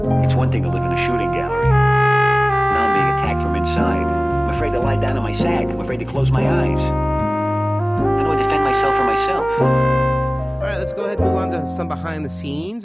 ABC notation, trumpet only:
X:1
M:4/4
L:1/8
Q:"Swing" 1/4=76
K:Fm
V:1 name="Trumpet"
z F2 B A2 G2 | F6- F z | E3 F G3 B | c2 z6 |]